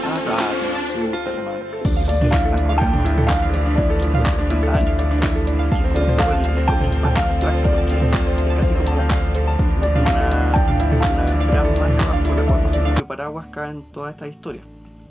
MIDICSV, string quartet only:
0, 0, Header, 1, 2, 480
1, 0, Start_track
1, 0, Key_signature, -1, "minor"
1, 0, Tempo, 483871
1, 1835, Time_signature, 4, 2, 24, 8
1, 12897, End_track
2, 0, Start_track
2, 0, Title_t, "String quartet"
2, 0, Program_c, 0, 48
2, 0, Note_on_c, 0, 38, 67
2, 0, Note_on_c, 0, 50, 59
2, 0, Note_on_c, 0, 53, 77
2, 0, Note_on_c, 0, 69, 86
2, 841, Note_off_c, 0, 38, 0
2, 841, Note_off_c, 0, 53, 0
2, 842, Note_off_c, 0, 50, 0
2, 849, Note_off_c, 0, 69, 0
2, 1841, Note_on_c, 0, 53, 86
2, 1845, Note_on_c, 0, 50, 82
2, 1845, Note_on_c, 0, 52, 72
2, 1846, Note_on_c, 0, 57, 71
2, 5640, Note_off_c, 0, 53, 0
2, 5641, Note_off_c, 0, 52, 0
2, 5642, Note_off_c, 0, 57, 0
2, 5672, Note_on_c, 0, 69, 88
2, 5678, Note_on_c, 0, 53, 80
2, 5678, Note_on_c, 0, 60, 76
2, 9475, Note_off_c, 0, 69, 0
2, 9478, Note_off_c, 0, 60, 0
2, 9522, Note_on_c, 0, 52, 77
2, 9523, Note_on_c, 0, 62, 74
2, 12897, Note_off_c, 0, 50, 0
2, 12897, Note_off_c, 0, 52, 0
2, 12897, Note_off_c, 0, 53, 0
2, 12897, Note_off_c, 0, 62, 0
2, 12897, End_track
0, 0, End_of_file